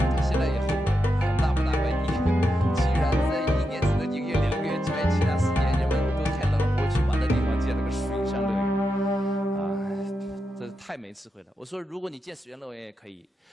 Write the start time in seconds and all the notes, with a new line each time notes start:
Already playing: G#3 C4
0.00 C2 F3 F4 F5, cowbell, high conga, claves
0.17 F3 G#3, cowbell, high conga, low agogo
0.34 C3 D#3 G3 C4 C5, cowbell, high conga
0.52 D#3 G3 G4 G5, high conga
0.69 cowbell, high conga, low agogo, claves
0.86 G1 D3 D4 D5, cowbell, high conga, low agogo
1.04 B3 B4 B5, cowbell, high conga
1.21 F3 F4 F5, high conga, low agogo, claves
1.39 C2, cowbell, high conga, low agogo
1.56 D#3 D#4 D#5, cowbell, high conga
1.73 D#3 G3, cowbell, high conga, low agogo, claves
1.91 C4 C5 C6, high conga, low agogo
2.08 G3 B3, cowbell, high conga, low agogo
2.25 F2 G#3 G#4 G#5
2.43 G#3 C4, cowbell, high conga, low conga, low agogo, claves
2.60 G3 B3 C4 C5 C6, high conga, low conga
2.77 C2 F3 F4 F5, cowbell, high conga, low agogo, claves
2.95 G#3 C4, cowbell, high conga, low agogo
3.12 C2 C4 D4 D#4 G4, cowbell, high conga, high timbale, claves
3.47 C2 D4 D#4 G4, cowbell, high conga, high timbale, claves
3.67 G#3 C4
3.82 G1 G3 B3 D4 F4 G4, cowbell, high conga, high timbale, claves
4.19 D3 G3
4.34 G1 D4 F4 G4, cowbell, high conga, high timbale, claves
4.52 D#3 G3, cowbell, high conga, low agogo, claves
4.69 C4 C5 C6, high conga, low agogo
4.87 G3 D4, cowbell, high conga, low agogo
5.04 F2 G#3 G#4 G#5
5.21 G#3 C4, cowbell, high conga, low conga, low agogo, claves
5.38 G#3 C4 C5 C6, high conga, low conga
5.55 C2 F3 F4 F5, cowbell, high conga, low agogo, claves
5.73 F3 G#3, cowbell, high conga, low agogo
5.90 C3 D#3 G3 C4 C5, cowbell, high conga
6.08 D#3 G3 G4 G5, high conga
6.25 cowbell, high conga, low agogo, claves
6.43 G1 D3 D4 D5, cowbell, high conga, low agogo
6.60 B3 B4 B5, cowbell, high conga
6.77 F3 F4 F5, high conga, low agogo, claves
6.95 C2, cowbell, high conga, low agogo
7.13 D#3 D#4 D#5, cowbell, high conga
7.30 C2 C3 G3 C4 D4 D#4 G4, low bongo, low conga, low timbale, claves